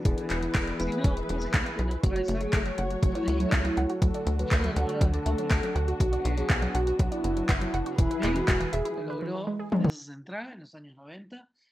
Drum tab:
HH |xxxxxxxxxxxxxxxx|xxxxxxxxxxxxxxxx|xxxxxxxxxxxxxxxx|xxxxxxxxxxxxxxxx|
CP |--x-x-------x---|----x-------x---|----x-------x---|----x-------x---|
T1 |----------------|----------------|----------------|----------------|
T2 |----------------|----------------|----------------|----------------|
BD |o---o---o---o---|o---o---o---o---|o---o---o---o---|o---o---o---o---|

HH |xxxxxxxx--------|
CP |--x-x-----------|
T1 |--------------o-|
T2 |---------------o|
BD |o---o-----------|